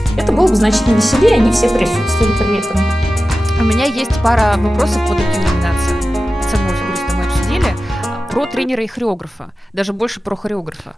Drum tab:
SH |x-x---x-x-x---x-x-x---x-x-----x-|x-x---x-x-x---x-x-x---x-x-x---x-|x-x---x-x-x---x-x-x---x-x-x---x-|x-x---x-x-xxxx--x-x---x---------|
CP |----------------x---------------|----------------x---------------|----------------x---------------|----------------x---------------|
SD |--------------------------------|--------------------------------|--------------------------------|--------------------------r---r-|
BD |o-----------o---o---o-----------|o-----------o---o---o-------o---|o-----------o---o---o-----------|o-----------o---o---o-----------|